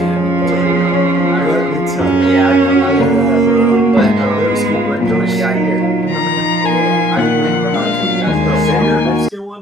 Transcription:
Already playing: F2 F3 C#4 G#4 C#5
0.16 C#4
0.42 C#5
0.65 G#4
0.92 C#4 C#5
1.18 F3
1.45 G#4
1.72 F3
1.99 F#2 C#4
2.25 A#4
2.51 C#4
2.74 F#4
2.99 C#3 A#3 A#4
3.23 C#4
3.47 A#4
3.72 F#4
3.97 G#2 G#3 B4
4.23 B4
4.49 B3
4.73 F4
5.01 A#2 F#3
5.27 A#4
5.55 D#4
5.82 F4
6.10 F3 A#5
6.37 D#4
6.64 A#4 G#5
6.91 F4
7.17 A#2 D#3 F#5
7.44 F3 A#4
7.72 G#3 D4 F5
8.00 F#3 F4
8.27 D#2 G#3 G#5
8.54 A#4
8.80 A#3 D#4
9.05 F#4

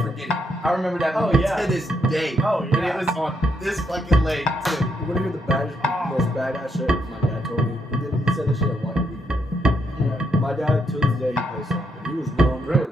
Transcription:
0.29 taiko rim, taiko high, high woodblock
0.50 taiko high
0.65 taiko high, high woodblock
0.99 taiko high, high woodblock
1.20 taiko high
1.33 taiko, taiko mid, taiko high, high woodblock
1.69 taiko mid, taiko high
1.90 taiko high, high woodblock
2.04 taiko mid, taiko high, high woodblock
2.38 taiko mid, taiko high, high woodblock
2.60 taiko high
2.73 taiko mid, taiko high, high woodblock
3.07 taiko rim, taiko high, high woodblock
3.29 taiko high
3.42 taiko, taiko high, high woodblock
3.77 taiko, taiko high, high woodblock
3.97 taiko high
4.11 taiko, taiko low-mid, taiko high, high woodblock
4.46 taiko rim, taiko high
4.67 taiko high, high woodblock
4.80 taiko low-mid, taiko high, high woodblock
5.02 taiko low-mid
5.14 taiko low-mid, taiko high, high woodblock
5.49 taiko low-mid, taiko high, high woodblock
5.84 taiko rim, taiko high, high woodblock
6.05 taiko high
6.18 taiko low-mid, taiko high, high woodblock
6.53 taiko high, high woodblock
6.75 taiko high
6.88 taiko, taiko high, high woodblock
7.23 taiko low-mid, taiko mid, taiko high
7.44 taiko high, high woodblock
7.58 taiko low-mid, taiko mid, taiko high, high woodblock
7.92 taiko low-mid, taiko mid, taiko high, high woodblock
8.12 taiko low-mid, taiko mid, taiko high
8.27 taiko low-mid, taiko mid, taiko high, high woodblock
8.47 taiko low-mid, taiko mid
8.61 taiko low-mid, taiko mid, taiko high, high woodblock
8.83 taiko high
8.96 taiko, taiko high, high woodblock
9.30 taiko, high woodblock
9.52 taiko high
9.65 taiko, taiko low-mid, taiko high, high woodblock
10.00 taiko low-mid
10.20 taiko high, high woodblock
10.34 taiko low-mid, taiko high, high woodblock
10.68 taiko low-mid, taiko high, high woodblock
10.88 taiko high
11.02 taiko low-mid, taiko high, high woodblock
11.36 taiko rim, taiko high, high woodblock
11.57 taiko high
11.71 taiko high, high woodblock
12.05 taiko high, high woodblock
12.27 taiko high
12.39 taiko, taiko mid, taiko high, high woodblock
12.74 taiko mid, taiko high

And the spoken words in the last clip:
forget it. I remember that Oh, yeah. to this day. Oh And yeah. it was on this fucking leg too. You want to hear the baddest, Ah. most badass shit my dad told me? He did. He said this shit a, whi- a week ago. okay. My dad, till this day, he plays soccer, and he was known Really?